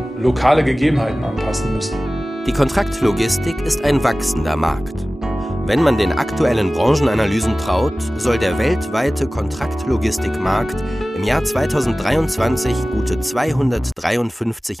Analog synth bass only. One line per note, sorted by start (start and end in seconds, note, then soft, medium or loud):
0.27 0.46 B1 medium
0.54 0.74 B1 loud
0.82 1.02 B1 medium
1.09 1.29 B1 medium
1.37 1.76 F#1 medium
1.92 2.22 F#1 medium
2.47 2.67 F#1 medium
2.74 2.94 F#1 medium
3.02 3.22 F#1 loud
3.30 3.49 F#1 loud
3.57 3.77 F#1 medium
3.84 4.04 F#1 medium
4.12 4.42 F#1 medium
4.67 4.87 F#1 loud
4.95 5.14 F#1 loud
5.22 5.42 F#1 loud
5.50 5.69 F#1 loud
5.77 6.17 D2 medium
6.32 6.62 D2 medium
6.87 7.07 D2 medium
7.15 7.35 D2 medium
7.42 7.62 D2 loud
7.70 7.90 D2 loud
7.97 8.17 D2 medium
8.25 8.44 D2 loud
8.52 8.82 D2 medium
9.07 9.27 D2 medium
9.35 9.55 D2 medium
9.62 9.82 D2 medium
9.90 10.10 D2 loud
10.18 10.37 D2 loud
10.45 10.65 F#1 loud
10.73 11.02 F#1 medium
11.28 11.47 F#1 loud
11.55 11.75 F#1 medium
11.83 12.03 F#1 loud
12.10 12.30 F#1 loud
12.38 12.58 F#1 medium
12.65 12.85 B1 loud
12.93 13.22 B1 medium
13.48 13.68 B1 medium
13.75 13.92 B1 loud